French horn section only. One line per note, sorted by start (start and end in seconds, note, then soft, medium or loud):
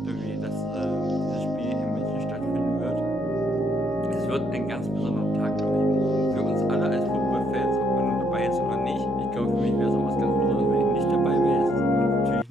0.00 0.73 C4 soft
0.76 1.17 F4 soft
1.18 1.59 D#4 soft
1.58 2.38 C4 soft
2.39 2.78 C#4 soft
2.79 3.19 D#4 soft
3.18 4.36 G4 soft
4.77 5.51 D#4 soft
5.55 5.93 G#4 soft
5.93 6.31 G4 soft
6.31 7.07 F4 medium
7.07 7.45 G4 medium
7.45 7.83 G#4 medium
7.82 8.98 C5 medium
9.36 10.11 F4 medium
10.16 10.53 A#4 medium
10.54 10.92 G#4 medium
10.93 11.69 F4 medium
11.71 12.42 C#4 medium